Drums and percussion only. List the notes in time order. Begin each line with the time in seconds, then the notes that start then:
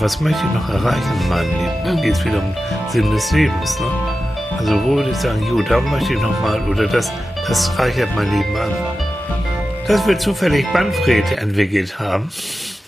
0.01 high conga, long guiro
0.32 high conga, short guiro
0.46 high conga, short guiro
0.61 high conga, long guiro
0.76 low conga
0.91 low conga, short guiro
1.06 low conga, short guiro
1.21 high conga, long guiro
1.51 high conga, short guiro
1.66 short guiro
1.81 high conga, long guiro
2.11 high conga, short guiro
2.26 short guiro
2.41 high conga, long guiro
2.71 high conga, short guiro
2.86 short guiro
3.01 high conga, long guiro
3.31 high conga, short guiro
3.45 short guiro
3.60 high conga, long guiro
3.91 high conga, short guiro
4.05 short guiro
4.20 high conga, long guiro
4.51 high conga, short guiro
4.66 short guiro
4.81 high conga, long guiro
5.11 high conga, short guiro
5.25 short guiro
5.40 high conga, long guiro
5.70 high conga, short guiro
5.85 short guiro
6.00 high conga, long guiro
6.30 high conga, short guiro
6.45 short guiro
6.60 high conga, long guiro
6.90 high conga, short guiro
7.05 short guiro
7.20 high conga, long guiro
7.50 high conga, short guiro
7.64 short guiro
7.80 high conga, long guiro
8.10 high conga, short guiro
8.25 short guiro
8.39 high conga, long guiro
8.69 high conga, short guiro
8.85 short guiro
9.00 high conga, long guiro
9.30 high conga, short guiro
9.44 short guiro
9.59 high conga, long guiro
9.89 high conga, short guiro
10.04 short guiro
10.19 high conga, long guiro
10.49 high conga, short guiro
10.64 short guiro
10.79 high conga, long guiro
11.09 high conga, short guiro
11.24 short guiro